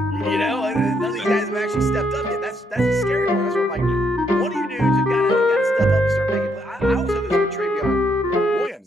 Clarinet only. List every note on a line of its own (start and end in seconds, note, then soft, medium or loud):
0.00 0.11 D#4 medium
0.12 0.26 D4 medium
0.24 0.50 D#4 medium
0.49 0.74 C4 medium
0.74 0.99 D4 medium
0.99 1.11 F4 medium
1.25 1.37 G4 medium
1.49 2.50 G#4 medium
2.78 3.04 B4 medium
3.03 3.30 G4 medium
3.29 3.54 F4 medium
3.55 3.66 G4 medium
3.80 4.17 F4 medium
4.18 4.23 D#4 medium
4.29 4.41 F4 medium
4.55 4.66 D4 medium
4.80 5.05 D#4 medium
5.06 5.32 G4 medium
5.30 5.58 A#4 medium
5.57 6.57 C5 medium
6.82 6.93 A#4 medium
7.08 7.20 G#4 medium
7.32 7.44 G4 medium
7.59 7.82 G#4 medium
7.83 8.20 G4 medium
8.23 8.34 F4 medium
8.35 8.69 G#4 medium